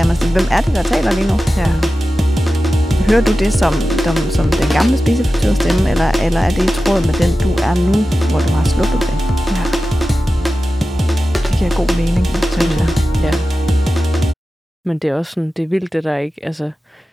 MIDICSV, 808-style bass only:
0, 0, Header, 1, 2, 480
1, 0, Start_track
1, 0, Tempo, 359281
1, 44, Time_signature, 4, 2, 24, 8
1, 19154, End_track
2, 0, Start_track
2, 0, Title_t, "808-style bass"
2, 0, Program_c, 0, 38
2, 43, Note_on_c, 0, 27, 99
2, 1946, Note_off_c, 0, 27, 0
2, 1965, Note_on_c, 0, 27, 100
2, 2333, Note_on_c, 0, 37, 94
2, 2354, Note_off_c, 0, 27, 0
2, 2916, Note_off_c, 0, 37, 0
2, 2924, Note_on_c, 0, 37, 89
2, 3142, Note_off_c, 0, 37, 0
2, 3163, Note_on_c, 0, 39, 92
2, 3866, Note_off_c, 0, 39, 0
2, 3884, Note_on_c, 0, 27, 100
2, 5787, Note_off_c, 0, 27, 0
2, 5804, Note_on_c, 0, 27, 99
2, 6173, Note_on_c, 0, 37, 95
2, 6193, Note_off_c, 0, 27, 0
2, 6998, Note_off_c, 0, 37, 0
2, 7006, Note_on_c, 0, 27, 79
2, 7223, Note_off_c, 0, 27, 0
2, 7245, Note_on_c, 0, 30, 104
2, 7707, Note_off_c, 0, 30, 0
2, 7724, Note_on_c, 0, 26, 100
2, 9627, Note_off_c, 0, 26, 0
2, 9644, Note_on_c, 0, 26, 97
2, 10016, Note_on_c, 0, 36, 94
2, 10036, Note_off_c, 0, 26, 0
2, 10596, Note_off_c, 0, 36, 0
2, 10604, Note_on_c, 0, 36, 85
2, 10822, Note_off_c, 0, 36, 0
2, 10847, Note_on_c, 0, 38, 93
2, 11548, Note_off_c, 0, 38, 0
2, 11565, Note_on_c, 0, 26, 98
2, 13467, Note_off_c, 0, 26, 0
2, 13484, Note_on_c, 0, 26, 99
2, 13853, Note_on_c, 0, 36, 94
2, 13873, Note_off_c, 0, 26, 0
2, 14436, Note_off_c, 0, 36, 0
2, 14444, Note_on_c, 0, 36, 85
2, 14662, Note_off_c, 0, 36, 0
2, 14684, Note_on_c, 0, 38, 92
2, 15147, Note_off_c, 0, 38, 0
2, 15163, Note_on_c, 0, 26, 85
2, 15382, Note_off_c, 0, 26, 0
2, 15402, Note_on_c, 0, 27, 96
2, 17305, Note_off_c, 0, 27, 0
2, 17322, Note_on_c, 0, 27, 101
2, 17693, Note_on_c, 0, 37, 96
2, 17713, Note_off_c, 0, 27, 0
2, 18274, Note_off_c, 0, 37, 0
2, 18282, Note_on_c, 0, 37, 88
2, 18501, Note_off_c, 0, 37, 0
2, 18524, Note_on_c, 0, 39, 93
2, 19154, Note_off_c, 0, 39, 0
2, 19154, End_track
0, 0, End_of_file